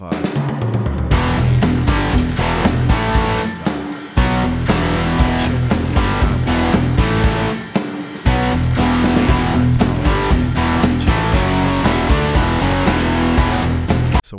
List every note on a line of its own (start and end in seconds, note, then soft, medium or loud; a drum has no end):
0.12 snare medium
0.24 snare medium
0.36 high tom medium
0.49 high tom medium
0.61 mid tom loud
0.74 mid tom medium
0.86 floor tom loud
0.98 floor tom medium
1.11 1.35 E1 loud
1.11 1.35 E2 medium
1.11 1.35 B2 medium
1.11 1.37 E3 medium
1.11 kick loud
1.11 crash medium
1.36 1.61 E1 medium
1.36 1.57 E2 medium
1.36 1.57 B2 medium
1.36 crash medium
1.61 1.86 E1 medium
1.61 1.83 E2 medium
1.61 1.83 B2 medium
1.61 snare loud
1.61 crash medium
1.87 2.12 G1 loud
1.87 2.12 G2 medium
1.87 2.13 D3 loud
1.87 2.13 G3 medium
1.87 kick loud
1.87 crash medium
2.12 2.37 E1 medium
2.12 2.33 E2 medium
2.12 2.34 B2 medium
2.12 kick medium
2.12 crash medium
2.38 2.62 E1 medium
2.38 2.63 E2 medium
2.38 2.63 B2 loud
2.38 2.64 E3 loud
2.38 crash medium
2.64 2.88 E1 medium
2.64 2.85 E2 medium
2.64 2.85 B2 medium
2.64 snare loud
2.64 crash medium
2.89 3.37 A1 loud
2.89 3.40 A2 loud
2.89 3.40 E3 loud
2.89 3.41 A3 loud
2.89 kick loud
2.89 crash medium
3.14 kick loud
3.14 crash medium
3.40 crash medium
3.65 snare loud
3.65 crash medium
3.92 crash medium
4.17 4.41 B1 loud
4.17 4.42 B2 loud
4.17 4.42 F#3 medium
4.17 4.43 B3 loud
4.17 kick loud
4.17 crash medium
4.43 4.67 E1 medium
4.43 4.63 E2 medium
4.43 4.63 B2 medium
4.43 crash medium
4.68 5.16 E1 loud
4.68 5.18 E2 medium
4.68 5.19 B2 loud
4.68 5.19 E3 loud
4.68 snare loud
4.68 crash medium
4.94 crash medium
5.19 5.43 E1 loud
5.19 5.44 E2 loud
5.19 5.44 B2 medium
5.19 5.45 E3 medium
5.19 kick loud
5.19 crash medium
5.45 5.69 E1 medium
5.45 5.65 E2 medium
5.45 5.66 B2 medium
5.45 crash medium
5.70 5.94 E1 medium
5.70 5.91 E2 medium
5.70 5.91 B2 medium
5.70 snare loud
5.70 crash medium
5.95 6.20 G1 loud
5.95 6.20 G2 loud
5.95 6.21 D3 loud
5.95 6.21 G3 loud
5.95 kick loud
5.95 crash medium
6.10 snare soft
6.21 6.45 E1 medium
6.21 6.42 E2 medium
6.21 6.42 B2 medium
6.21 kick loud
6.21 crash medium
6.46 6.72 E1 loud
6.46 6.71 E2 loud
6.46 6.72 B2 loud
6.46 6.72 E3 loud
6.46 crash medium
6.72 6.97 E1 medium
6.72 6.93 E2 medium
6.72 6.93 B2 medium
6.72 snare loud
6.72 crash loud
6.98 7.46 A1 medium
6.98 7.48 A2 loud
6.98 7.49 E3 loud
6.98 7.49 A3 loud
6.98 kick loud
6.98 crash medium
7.24 kick loud
7.24 crash medium
7.49 crash medium
7.74 snare loud
7.74 crash medium
8.01 crash medium
8.15 snare soft
8.26 8.50 B1 medium
8.26 8.51 B2 medium
8.26 8.51 F#3 loud
8.26 8.51 B3 loud
8.26 kick loud
8.26 crash medium
8.51 8.75 E1 medium
8.51 8.72 E2 medium
8.51 8.72 B2 medium
8.51 crash medium
8.77 9.25 E1 medium
8.77 9.26 E2 loud
8.77 9.27 B2 medium
8.77 9.28 E3 loud
8.77 snare medium
9.04 snare loud
9.16 snare medium
9.27 9.52 E1 loud
9.27 9.52 E2 medium
9.27 9.53 B2 medium
9.27 9.53 E3 loud
9.27 kick loud
9.27 crash medium
9.53 9.78 E1 medium
9.53 9.74 E2 medium
9.53 9.74 B2 medium
9.53 crash medium
9.79 10.04 E1 medium
9.79 10.00 E2 medium
9.79 10.00 B2 medium
9.79 snare loud
9.79 crash medium
10.03 10.29 G1 loud
10.03 10.29 G2 loud
10.03 10.29 D3 loud
10.03 10.30 G3 loud
10.03 kick loud
10.03 crash medium
10.30 10.55 E1 medium
10.30 10.51 E2 medium
10.30 10.51 B2 medium
10.30 kick medium
10.30 crash medium
10.55 10.80 E1 medium
10.55 10.80 E2 loud
10.55 10.81 B2 loud
10.55 10.81 E3 loud
10.55 crash medium
10.81 11.06 E1 medium
10.81 11.02 E2 medium
10.81 11.02 B2 medium
10.81 snare loud
10.81 crash medium
11.07 11.31 A1 loud
11.07 11.32 A2 loud
11.07 11.32 E3 loud
11.07 11.33 A3 loud
11.07 kick loud
11.07 crash medium
11.33 11.81 F#1 loud
11.33 11.83 F#2 medium
11.33 11.83 C#3 medium
11.33 11.84 F#3 medium
11.33 kick loud
11.33 crash medium
11.59 crash medium
11.83 12.08 E1 medium
11.83 12.08 E2 loud
11.83 12.09 B2 loud
11.83 12.09 E3 loud
11.83 snare loud
11.83 crash medium
12.09 12.33 D2 loud
12.09 12.34 D3 loud
12.09 12.34 A3 loud
12.09 12.35 D4 loud
12.09 kick loud
12.09 crash medium
12.24 snare soft
12.34 12.59 E1 loud
12.34 12.60 E2 medium
12.34 12.60 B2 loud
12.34 12.60 E3 loud
12.34 kick loud
12.34 crash medium
12.60 12.85 F#1 medium
12.60 12.85 F#2 loud
12.60 12.86 C#3 loud
12.60 12.86 F#3 loud
12.60 crash medium
12.86 13.34 E1 loud
12.86 13.36 E2 medium
12.86 13.36 B2 loud
12.86 13.37 E3 loud
12.86 snare loud
12.86 crash medium
13.12 crash medium
13.37 13.61 E1 loud
13.37 13.61 E2 medium
13.37 13.62 B2 medium
13.37 13.63 E3 loud
13.37 kick loud
13.37 crash medium
13.63 13.87 E1 medium
13.63 13.83 E2 medium
13.63 13.84 B2 medium
13.63 crash medium
13.88 14.12 E1 medium
13.88 14.09 E2 medium
13.88 14.09 B2 medium
13.88 snare loud
13.88 crash medium
14.13 14.20 G1 loud
14.13 14.20 G2 loud
14.13 14.20 D3 loud
14.13 14.20 G3 loud
14.13 kick loud
14.13 crash medium